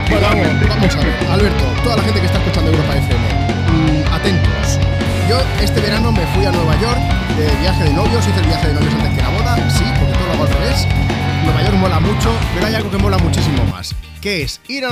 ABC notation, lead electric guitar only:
X:1
M:4/4
L:1/8
Q:1/4=158
K:F#m
V:1 name="Lead electric guitar"
f ^e f2 c d c A | B c6 f- | f ^e f2 c d3 | c c2 ^e f c2 a- |
a g a2 ^e f z a- | a g a2 ^e f z f- | f ^e f2 c2 c2 | f6 z2 |
z8 |]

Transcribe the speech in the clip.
Bueno, vamos, Igualmente. vamos a ver, Alberto, toda la gente que está escuchando Europa FM, mm, atentos. Yo este verano me fui a Nueva York de viaje de novios, hice el viaje de novios antes que la boda, sí, porque todo lo hago al revés. Nueva York mola mucho, pero hay algo que mola muchísimo más, que es ir a